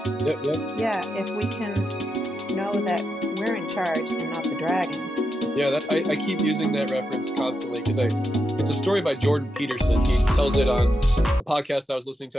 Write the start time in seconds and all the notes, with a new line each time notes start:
Already playing: F#4 C#5 F#5 A#5 D#6
0.04 G#2 G#3 A#3 B3 C#4 D#4 F#4 G#4 A#4 C#5, closed hi-hat, shaker
0.19 G#2 A#3 B3 C#4 D#4 F#4, closed hi-hat, shaker
0.29 shaker
0.44 closed hi-hat, shaker
0.53 G#2 A#3 B3 C#4 D#4 F#4, closed hi-hat, shaker
0.68 shaker
0.78 G#2 A#3 B3 C#4 D#4 G#4, shaker
0.93 closed hi-hat, shaker
1.02 closed hi-hat, shaker
1.27 shaker
1.41 G#2 A#3 B3 C#4 D#4 F#4, closed hi-hat, shaker
1.51 closed hi-hat, shaker
1.75 G#2 A#3 B3 C#4 D#4 G#4, shaker
1.90 closed hi-hat, shaker
2.00 G#3 B3 C#4 E4 F#4 C#6, closed hi-hat, shaker
2.14 G#3 B3 C#4 E4 F#4, closed hi-hat, shaker
2.24 shaker
2.30 C#5
2.39 closed hi-hat, shaker
2.48 G#3 B3 C#4 E4 F#4, closed hi-hat, shaker
2.73 G#3 B3 C#4 E4 G#4, shaker
2.88 closed hi-hat, shaker
2.98 closed hi-hat, shaker
3.22 G#3 B3 C#4 E4 F#4, shaker
3.37 closed hi-hat, shaker
3.46 G#3 B3 C#4 E4 B4, closed hi-hat, shaker
3.71 shaker
3.85 closed hi-hat, shaker
3.95 A#3 B3 C#4 D#4 F#4 A#4, closed hi-hat, shaker
4.09 A#3 B3 C#4 D#4 F#4, closed hi-hat, shaker
4.20 shaker
4.34 closed hi-hat, shaker
4.43 A#3 B3 C#4 D#4 F#4, closed hi-hat, shaker
4.68 A#3 B3 C#4 D#4 G#4, shaker
4.83 closed hi-hat, shaker
4.93 closed hi-hat, shaker
5.17 A#3 B3 C#4 D#4 F#4, shaker
5.32 closed hi-hat, shaker
5.41 A#3 B3 C#4 D#4 A#4, closed hi-hat, shaker
5.66 shaker
5.81 closed hi-hat, shaker
5.90 G#3 A#3 C#4 E4 F#4 F#5, closed hi-hat, shaker
6.05 G#3 A#3 C#4 E4 F#4, closed hi-hat, shaker
6.15 shaker
6.25 F#5
6.29 closed hi-hat, shaker
6.39 G#3 A#3 C#4 E4 F#4, closed hi-hat, shaker
6.63 G#3 A#3 C#4 E4 G#4, shaker
6.78 A#5, closed hi-hat, shaker
6.88 closed hi-hat, shaker
7.12 G#3 A#3 C#4 E4 F#4, shaker
7.27 closed hi-hat, shaker
7.36 G#3 A#3 C#4 E4 A#4, closed hi-hat, shaker
7.61 shaker
7.76 closed hi-hat, shaker
7.85 G#2 A#3 B3 C#4 D#4 F#4 G#4 A#4 F#5, closed hi-hat, shaker
8.00 G#2 A#3 B3 C#4 D#4 F#4, closed hi-hat, shaker
8.10 shaker
8.24 closed hi-hat, shaker
8.34 G#2 A#3 B3 C#4 D#4 F#4, closed hi-hat, shaker
8.49 closed hi-hat, shaker
8.58 G#2 A#3 B3 C#4 D#4 G#4, shaker
8.73 closed hi-hat, shaker
8.83 closed hi-hat, shaker
8.98 closed hi-hat, shaker
9.07 shaker
9.22 G#2 A#3 B3 C#4 D#4 F#4, closed hi-hat, shaker
9.56 cross-stick
9.71 cross-stick
9.80 E1 G#3 B3 C#4 E4 F#4 G#4 D#5 F#5 C#6 D#6, kick, closed hi-hat, crash, sub drop, shaker
9.95 G#3 B3 C#4 E4 F#4, closed hi-hat, shaker
10.05 open hi-hat, shaker
10.20 closed hi-hat, shaker
10.29 G#3 B3 C#4 E4 F#4, kick, clap, closed hi-hat, shaker
10.44 shaker
10.53 G#3 B3 C#4 E4 G#4 C#5, kick, open hi-hat, shaker
10.68 closed hi-hat, shaker
10.78 B4, kick, closed hi-hat, shaker
10.93 shaker
11.02 E1, open hi-hat, shaker
11.17 G#1 G#3 B3 C#4 E4 F#4, closed hi-hat, shaker
11.27 C#5, kick, clap, closed hi-hat, shaker